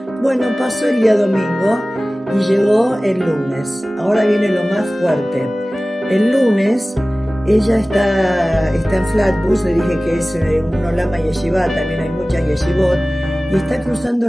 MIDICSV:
0, 0, Header, 1, 4, 480
1, 0, Start_track
1, 0, Key_signature, -3, "minor"
1, 0, Tempo, 625652
1, 1019, Time_signature, 6, 3, 24, 8
1, 10797, End_track
2, 0, Start_track
2, 0, Title_t, "Soprano saxophone"
2, 0, Program_c, 0, 64
2, 316, Note_on_c, 0, 74, 81
2, 790, Note_on_c, 0, 72, 76
2, 802, Note_off_c, 0, 74, 0
2, 1029, Note_on_c, 0, 70, 68
2, 1041, Note_off_c, 0, 72, 0
2, 1504, Note_off_c, 0, 70, 0
2, 1517, Note_on_c, 0, 68, 51
2, 1621, Note_off_c, 0, 68, 0
2, 1758, Note_on_c, 0, 72, 75
2, 2258, Note_off_c, 0, 72, 0
2, 3189, Note_on_c, 0, 74, 86
2, 3665, Note_on_c, 0, 72, 79
2, 3677, Note_off_c, 0, 74, 0
2, 3907, Note_on_c, 0, 71, 66
2, 3918, Note_off_c, 0, 72, 0
2, 4398, Note_on_c, 0, 74, 70
2, 4410, Note_off_c, 0, 71, 0
2, 4630, Note_off_c, 0, 74, 0
2, 4634, Note_on_c, 0, 74, 73
2, 5137, Note_off_c, 0, 74, 0
2, 6081, Note_on_c, 0, 74, 92
2, 6521, Note_off_c, 0, 74, 0
2, 6564, Note_on_c, 0, 72, 76
2, 6804, Note_on_c, 0, 70, 67
2, 6816, Note_off_c, 0, 72, 0
2, 7273, Note_off_c, 0, 70, 0
2, 7283, Note_on_c, 0, 68, 60
2, 7520, Note_on_c, 0, 72, 71
2, 7532, Note_off_c, 0, 68, 0
2, 8051, Note_off_c, 0, 72, 0
2, 8970, Note_on_c, 0, 74, 91
2, 9211, Note_on_c, 0, 71, 72
2, 9222, Note_off_c, 0, 74, 0
2, 9442, Note_on_c, 0, 72, 74
2, 9453, Note_off_c, 0, 71, 0
2, 9690, Note_on_c, 0, 74, 79
2, 9702, Note_off_c, 0, 72, 0
2, 10797, Note_off_c, 0, 74, 0
2, 10797, End_track
3, 0, Start_track
3, 0, Title_t, "Upright piano"
3, 0, Program_c, 1, 0
3, 54, Note_on_c, 1, 55, 52
3, 56, Note_on_c, 1, 60, 45
3, 58, Note_on_c, 1, 63, 55
3, 256, Note_off_c, 1, 55, 0
3, 257, Note_off_c, 1, 60, 0
3, 258, Note_off_c, 1, 63, 0
3, 297, Note_on_c, 1, 55, 62
3, 299, Note_on_c, 1, 60, 57
3, 305, Note_on_c, 1, 63, 69
3, 497, Note_off_c, 1, 55, 0
3, 499, Note_off_c, 1, 60, 0
3, 501, Note_off_c, 1, 63, 0
3, 536, Note_on_c, 1, 60, 44
3, 537, Note_on_c, 1, 55, 44
3, 541, Note_on_c, 1, 63, 53
3, 737, Note_off_c, 1, 55, 0
3, 737, Note_off_c, 1, 60, 0
3, 740, Note_off_c, 1, 63, 0
3, 778, Note_on_c, 1, 55, 50
3, 780, Note_on_c, 1, 60, 46
3, 784, Note_on_c, 1, 63, 56
3, 978, Note_off_c, 1, 55, 0
3, 979, Note_off_c, 1, 60, 0
3, 981, Note_off_c, 1, 63, 0
3, 1017, Note_on_c, 1, 48, 65
3, 1018, Note_on_c, 1, 56, 58
3, 1023, Note_on_c, 1, 60, 62
3, 1023, Note_on_c, 1, 63, 74
3, 1218, Note_off_c, 1, 48, 0
3, 1218, Note_off_c, 1, 56, 0
3, 1221, Note_off_c, 1, 60, 0
3, 1221, Note_off_c, 1, 63, 0
3, 1254, Note_on_c, 1, 48, 53
3, 1256, Note_on_c, 1, 56, 45
3, 1258, Note_on_c, 1, 60, 47
3, 1261, Note_on_c, 1, 63, 58
3, 1457, Note_off_c, 1, 48, 0
3, 1458, Note_off_c, 1, 56, 0
3, 1458, Note_off_c, 1, 60, 0
3, 1460, Note_off_c, 1, 63, 0
3, 1493, Note_on_c, 1, 48, 55
3, 1498, Note_on_c, 1, 56, 47
3, 1500, Note_on_c, 1, 60, 49
3, 1502, Note_on_c, 1, 63, 60
3, 1696, Note_off_c, 1, 48, 0
3, 1699, Note_off_c, 1, 56, 0
3, 1700, Note_off_c, 1, 60, 0
3, 1700, Note_off_c, 1, 63, 0
3, 1737, Note_on_c, 1, 48, 68
3, 1738, Note_on_c, 1, 56, 64
3, 1741, Note_on_c, 1, 60, 60
3, 1742, Note_on_c, 1, 63, 76
3, 1938, Note_off_c, 1, 48, 0
3, 1939, Note_off_c, 1, 56, 0
3, 1940, Note_off_c, 1, 60, 0
3, 1941, Note_off_c, 1, 63, 0
3, 1974, Note_on_c, 1, 48, 52
3, 1979, Note_on_c, 1, 56, 47
3, 1979, Note_on_c, 1, 60, 44
3, 1980, Note_on_c, 1, 63, 57
3, 2177, Note_off_c, 1, 48, 0
3, 2179, Note_off_c, 1, 56, 0
3, 2179, Note_off_c, 1, 60, 0
3, 2180, Note_off_c, 1, 63, 0
3, 2215, Note_on_c, 1, 48, 49
3, 2218, Note_on_c, 1, 56, 45
3, 2218, Note_on_c, 1, 60, 45
3, 2220, Note_on_c, 1, 63, 58
3, 2417, Note_off_c, 1, 48, 0
3, 2419, Note_off_c, 1, 56, 0
3, 2419, Note_off_c, 1, 60, 0
3, 2420, Note_off_c, 1, 63, 0
3, 2453, Note_on_c, 1, 56, 66
3, 2458, Note_on_c, 1, 60, 61
3, 2460, Note_on_c, 1, 65, 80
3, 2657, Note_off_c, 1, 56, 0
3, 2659, Note_off_c, 1, 60, 0
3, 2660, Note_off_c, 1, 65, 0
3, 2695, Note_on_c, 1, 56, 51
3, 2697, Note_on_c, 1, 60, 47
3, 2700, Note_on_c, 1, 65, 58
3, 2898, Note_off_c, 1, 56, 0
3, 2898, Note_off_c, 1, 60, 0
3, 2900, Note_off_c, 1, 65, 0
3, 2935, Note_on_c, 1, 56, 53
3, 2937, Note_on_c, 1, 60, 49
3, 2940, Note_on_c, 1, 65, 60
3, 3137, Note_off_c, 1, 56, 0
3, 3139, Note_off_c, 1, 60, 0
3, 3140, Note_off_c, 1, 65, 0
3, 3175, Note_on_c, 1, 56, 70
3, 3178, Note_on_c, 1, 60, 66
3, 3180, Note_on_c, 1, 65, 75
3, 3378, Note_off_c, 1, 56, 0
3, 3379, Note_off_c, 1, 60, 0
3, 3380, Note_off_c, 1, 65, 0
3, 3417, Note_on_c, 1, 56, 54
3, 3418, Note_on_c, 1, 60, 49
3, 3422, Note_on_c, 1, 65, 56
3, 3619, Note_off_c, 1, 56, 0
3, 3619, Note_off_c, 1, 60, 0
3, 3621, Note_off_c, 1, 65, 0
3, 3660, Note_on_c, 1, 56, 54
3, 3661, Note_on_c, 1, 60, 51
3, 3662, Note_on_c, 1, 65, 58
3, 3860, Note_off_c, 1, 56, 0
3, 3861, Note_off_c, 1, 60, 0
3, 3861, Note_off_c, 1, 65, 0
3, 3896, Note_on_c, 1, 55, 70
3, 3899, Note_on_c, 1, 59, 61
3, 3900, Note_on_c, 1, 62, 76
3, 4099, Note_off_c, 1, 55, 0
3, 4100, Note_off_c, 1, 59, 0
3, 4100, Note_off_c, 1, 62, 0
3, 4135, Note_on_c, 1, 55, 52
3, 4138, Note_on_c, 1, 59, 46
3, 4139, Note_on_c, 1, 62, 52
3, 4338, Note_off_c, 1, 55, 0
3, 4339, Note_off_c, 1, 59, 0
3, 4340, Note_off_c, 1, 62, 0
3, 4384, Note_on_c, 1, 55, 50
3, 4388, Note_on_c, 1, 59, 44
3, 4389, Note_on_c, 1, 62, 59
3, 4582, Note_off_c, 1, 55, 0
3, 4584, Note_off_c, 1, 59, 0
3, 4585, Note_off_c, 1, 62, 0
3, 4615, Note_on_c, 1, 55, 67
3, 4619, Note_on_c, 1, 62, 68
3, 4620, Note_on_c, 1, 59, 58
3, 4818, Note_off_c, 1, 55, 0
3, 4820, Note_off_c, 1, 59, 0
3, 4820, Note_off_c, 1, 62, 0
3, 4858, Note_on_c, 1, 55, 48
3, 4860, Note_on_c, 1, 59, 44
3, 4863, Note_on_c, 1, 62, 53
3, 5059, Note_off_c, 1, 55, 0
3, 5061, Note_off_c, 1, 59, 0
3, 5062, Note_off_c, 1, 62, 0
3, 5103, Note_on_c, 1, 55, 45
3, 5107, Note_on_c, 1, 59, 42
3, 5109, Note_on_c, 1, 62, 52
3, 5302, Note_off_c, 1, 55, 0
3, 5304, Note_off_c, 1, 59, 0
3, 5305, Note_off_c, 1, 62, 0
3, 5341, Note_on_c, 1, 55, 69
3, 5345, Note_on_c, 1, 60, 62
3, 5347, Note_on_c, 1, 63, 65
3, 5541, Note_off_c, 1, 55, 0
3, 5543, Note_off_c, 1, 60, 0
3, 5544, Note_off_c, 1, 63, 0
3, 5579, Note_on_c, 1, 55, 51
3, 5581, Note_on_c, 1, 60, 49
3, 5581, Note_on_c, 1, 63, 56
3, 5780, Note_off_c, 1, 55, 0
3, 5781, Note_off_c, 1, 60, 0
3, 5781, Note_off_c, 1, 63, 0
3, 5817, Note_on_c, 1, 55, 49
3, 5821, Note_on_c, 1, 60, 49
3, 5822, Note_on_c, 1, 63, 59
3, 6019, Note_off_c, 1, 55, 0
3, 6021, Note_off_c, 1, 60, 0
3, 6022, Note_off_c, 1, 63, 0
3, 6061, Note_on_c, 1, 55, 65
3, 6062, Note_on_c, 1, 60, 60
3, 6064, Note_on_c, 1, 63, 76
3, 6261, Note_off_c, 1, 55, 0
3, 6262, Note_off_c, 1, 60, 0
3, 6263, Note_off_c, 1, 63, 0
3, 6295, Note_on_c, 1, 55, 51
3, 6299, Note_on_c, 1, 60, 46
3, 6301, Note_on_c, 1, 63, 54
3, 6498, Note_off_c, 1, 55, 0
3, 6500, Note_off_c, 1, 60, 0
3, 6501, Note_off_c, 1, 63, 0
3, 6541, Note_on_c, 1, 55, 50
3, 6543, Note_on_c, 1, 60, 44
3, 6544, Note_on_c, 1, 63, 53
3, 6741, Note_off_c, 1, 55, 0
3, 6742, Note_off_c, 1, 60, 0
3, 6742, Note_off_c, 1, 63, 0
3, 6784, Note_on_c, 1, 56, 66
3, 6787, Note_on_c, 1, 60, 64
3, 6787, Note_on_c, 1, 63, 75
3, 6983, Note_off_c, 1, 56, 0
3, 6984, Note_off_c, 1, 60, 0
3, 6984, Note_off_c, 1, 63, 0
3, 7025, Note_on_c, 1, 56, 49
3, 7026, Note_on_c, 1, 60, 49
3, 7028, Note_on_c, 1, 63, 55
3, 7223, Note_off_c, 1, 56, 0
3, 7224, Note_off_c, 1, 60, 0
3, 7225, Note_off_c, 1, 63, 0
3, 7267, Note_on_c, 1, 56, 55
3, 7267, Note_on_c, 1, 60, 47
3, 7269, Note_on_c, 1, 63, 56
3, 7464, Note_off_c, 1, 56, 0
3, 7464, Note_off_c, 1, 60, 0
3, 7465, Note_off_c, 1, 63, 0
3, 7503, Note_on_c, 1, 56, 68
3, 7506, Note_on_c, 1, 60, 59
3, 7508, Note_on_c, 1, 63, 72
3, 7702, Note_off_c, 1, 56, 0
3, 7704, Note_off_c, 1, 60, 0
3, 7705, Note_off_c, 1, 63, 0
3, 7741, Note_on_c, 1, 56, 49
3, 7745, Note_on_c, 1, 63, 56
3, 7746, Note_on_c, 1, 60, 48
3, 7941, Note_off_c, 1, 56, 0
3, 7943, Note_off_c, 1, 63, 0
3, 7944, Note_off_c, 1, 60, 0
3, 7984, Note_on_c, 1, 56, 56
3, 7988, Note_on_c, 1, 60, 45
3, 7989, Note_on_c, 1, 63, 58
3, 8182, Note_off_c, 1, 56, 0
3, 8184, Note_off_c, 1, 60, 0
3, 8185, Note_off_c, 1, 63, 0
3, 8226, Note_on_c, 1, 55, 73
3, 8229, Note_on_c, 1, 59, 60
3, 8233, Note_on_c, 1, 62, 80
3, 8423, Note_off_c, 1, 55, 0
3, 8425, Note_off_c, 1, 59, 0
3, 8427, Note_off_c, 1, 62, 0
3, 8465, Note_on_c, 1, 55, 52
3, 8469, Note_on_c, 1, 59, 52
3, 8469, Note_on_c, 1, 62, 59
3, 8663, Note_off_c, 1, 55, 0
3, 8665, Note_off_c, 1, 59, 0
3, 8665, Note_off_c, 1, 62, 0
3, 8710, Note_on_c, 1, 55, 57
3, 8711, Note_on_c, 1, 59, 47
3, 8715, Note_on_c, 1, 62, 55
3, 8905, Note_off_c, 1, 55, 0
3, 8906, Note_off_c, 1, 59, 0
3, 8908, Note_off_c, 1, 62, 0
3, 8944, Note_on_c, 1, 55, 68
3, 8946, Note_on_c, 1, 59, 57
3, 8948, Note_on_c, 1, 62, 77
3, 9142, Note_off_c, 1, 55, 0
3, 9143, Note_off_c, 1, 59, 0
3, 9144, Note_off_c, 1, 62, 0
3, 9188, Note_on_c, 1, 55, 47
3, 9191, Note_on_c, 1, 59, 51
3, 9193, Note_on_c, 1, 62, 62
3, 9384, Note_off_c, 1, 55, 0
3, 9386, Note_off_c, 1, 59, 0
3, 9387, Note_off_c, 1, 62, 0
3, 9429, Note_on_c, 1, 55, 54
3, 9433, Note_on_c, 1, 59, 49
3, 9433, Note_on_c, 1, 62, 54
3, 9625, Note_off_c, 1, 55, 0
3, 9627, Note_off_c, 1, 59, 0
3, 9627, Note_off_c, 1, 62, 0
3, 9670, Note_on_c, 1, 51, 64
3, 9674, Note_on_c, 1, 60, 64
3, 9676, Note_on_c, 1, 62, 74
3, 9865, Note_off_c, 1, 51, 0
3, 9867, Note_off_c, 1, 60, 0
3, 9868, Note_off_c, 1, 62, 0
3, 9909, Note_on_c, 1, 51, 50
3, 9909, Note_on_c, 1, 60, 48
3, 9913, Note_on_c, 1, 62, 59
3, 10104, Note_off_c, 1, 51, 0
3, 10104, Note_off_c, 1, 60, 0
3, 10106, Note_off_c, 1, 62, 0
3, 10150, Note_on_c, 1, 51, 51
3, 10151, Note_on_c, 1, 60, 50
3, 10151, Note_on_c, 1, 62, 57
3, 10344, Note_off_c, 1, 51, 0
3, 10345, Note_off_c, 1, 60, 0
3, 10345, Note_off_c, 1, 62, 0
3, 10383, Note_on_c, 1, 51, 69
3, 10385, Note_on_c, 1, 60, 57
3, 10389, Note_on_c, 1, 62, 69
3, 10581, Note_off_c, 1, 51, 0
3, 10582, Note_off_c, 1, 60, 0
3, 10584, Note_off_c, 1, 62, 0
3, 10627, Note_on_c, 1, 51, 51
3, 10629, Note_on_c, 1, 60, 46
3, 10630, Note_on_c, 1, 62, 54
3, 10797, Note_off_c, 1, 51, 0
3, 10797, Note_off_c, 1, 60, 0
3, 10797, Note_off_c, 1, 62, 0
3, 10797, End_track
4, 0, Start_track
4, 0, Title_t, "Fretless electric bass"
4, 0, Program_c, 2, 35
4, 5345, Note_on_c, 2, 36, 71
4, 6513, Note_off_c, 2, 36, 0
4, 6545, Note_on_c, 2, 31, 75
4, 6769, Note_off_c, 2, 31, 0
4, 6786, Note_on_c, 2, 32, 71
4, 7953, Note_off_c, 2, 32, 0
4, 7989, Note_on_c, 2, 29, 68
4, 8211, Note_off_c, 2, 29, 0
4, 8229, Note_on_c, 2, 31, 62
4, 9394, Note_off_c, 2, 31, 0
4, 9431, Note_on_c, 2, 35, 73
4, 9652, Note_off_c, 2, 35, 0
4, 9672, Note_on_c, 2, 36, 79
4, 10797, Note_off_c, 2, 36, 0
4, 10797, End_track
0, 0, End_of_file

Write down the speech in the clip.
Bueno, pasó el día domingo y llegó el lunes. Ahora viene lo más fuerte. El lunes ella está, está en Flatbush, le dije que es eh, un Olama Yeshiva, también hay muchas Yeshivot, y está cruzando